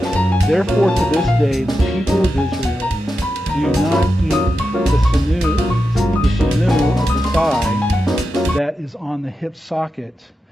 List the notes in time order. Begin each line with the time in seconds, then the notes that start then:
Already playing: F2 F#3 A#3 C#4 F4
0.02 A5, snare
0.12 F#2 A#5, kick, ride
0.32 G#5
0.40 G#2 F#5, kick, hi-hat pedal, ride
0.67 A#2 F#3 A#3 C#4 F4, kick, ride
0.88 A5
0.96 D#2 A#5, kick, hi-hat pedal, ride
1.14 G#5, ride
1.24 A#1 F5, kick
1.51 C#2, hi-hat pedal
1.68 snare
1.78 D#2 F#3 A#3 C#4 F4, kick, crash
2.06 F#2 F#3 A#3 C#4 D#4 A#5, kick, snare, hi-hat pedal, ride
2.24 muted upright bass stroke, kick, ride
2.35 F2 G#5, kick
2.52 snare
2.63 D#2 F#5, kick, hi-hat pedal, ride
2.80 A#5, muted upright bass stroke, ride
2.90 G#2, kick, ride
3.08 snare
3.18 F2 B5, kick, hi-hat pedal, ride
3.36 ride
3.46 D#2 A#5, kick, ride
3.63 F#3 A#3 B3 D#4
3.74 G2 G#5, kick, hi-hat pedal, ride
3.84 snare
3.90 F#3 A#3 C#4 F4 B5, snare, ride
4.02 F#2, kick, ride
4.19 kick
4.30 F2 F#3 A#3 C#4 F4 D#6, kick, snare, hi-hat pedal, ride
4.47 kick
4.58 C#2 C#6, kick, ride
4.73 F#3 A#3 C#4 F4
4.85 A#1 B5, kick, snare, hi-hat pedal, ride
5.03 C#6, kick, ride
5.13 D#2, kick, snare, ride
5.30 kick
5.41 C#2 D#6, kick, hi-hat pedal, ride
5.57 F#3 A#3 C#4 F4, kick, ride
5.68 A#1 C#6, kick
5.95 F#1 F#3 A#3 C#4 F4 A#5, hi-hat pedal, high tom
6.13 D#6, high tom
6.24 G#1, kick, crash
6.39 F#3 A#3 B3 D#4, kick, ride
6.51 A#1, kick, hi-hat pedal, ride
6.67 F#3 A#3 B3 F#4, snare
6.71 G#5
6.79 B1 F#5, kick, ride
6.96 B5, snare
7.06 C#2 D#6, kick, hi-hat pedal, ride
7.16 snare
7.24 C6, snare, ride
7.34 D#2 C#6, kick, ride
7.43 snare
7.51 A#5, snare, ride
7.62 G#2 B5, kick, hi-hat pedal, ride
7.82 G#5
7.90 F#2 F#5, kick, ride
8.06 F#3 A#3 B3 D#4, snare
8.17 F2, kick, hi-hat pedal, ride
8.34 F#3 A#3 C#4 F4, snare, ride
8.45 D#2 C#6, kick, ride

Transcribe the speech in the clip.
Therefore, to this day, the people of Israel do not eat the sinew, the sinew of the thigh that is on the hip socket,